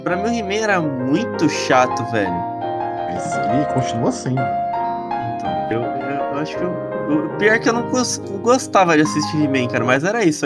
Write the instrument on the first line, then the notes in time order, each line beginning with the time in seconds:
grand piano
Already playing: C3 G3 E4 C5
0.07 F2 C5 F5
0.47 C4 F4
0.64 C5 D#5
0.82 A#4 C#5
0.99 G#4 C5
1.15 G#2 G#4 C5
1.34 G4 A#4
1.54 C4 F4 G#4 C5
1.72 G#5 C6
1.91 F5 G#5
2.26 A#2 F5 A#5
2.61 C#4 F4 D#5 G5
2.80 F5 G#5
2.97 D#5 G5
3.16 C#5 F5
3.32 C#2 C#5 F5
3.49 C5 D#5
3.68 A#3 F4 C#5 F5
4.37 C#2 C#5 F5
4.73 A#3 F4 F5 A#5
5.11 F5 G#5
5.45 C#2 D#5 G5
5.82 A#3 D#4 C#5 F5
6.01 C#5 F5
6.19 A#4 C#5
6.53 C2 G#3 C4 D#4 C5 D#5
6.92 C#2 F3 A#3 F4 G#4 C5
7.10 A#4 C#5
7.31 D#2 G3 C#4 D#4 G4 A#4
7.74 G#2 D#4 A#4
8.18 C4 D#4 G#4
9.05 G#2 C6
9.22 G#5
9.41 G#3 C4 D#4 D#5
9.60 C#5
9.78 G#3 C4 D#4 D#5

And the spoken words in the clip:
Pra mim o He-Man era muito chato, velho. Mas ele continua sendo. Então, eu, eu, eu acho que eu, o pior é que eu não gos- gostava de assistir He-Man, cara, mas era isso.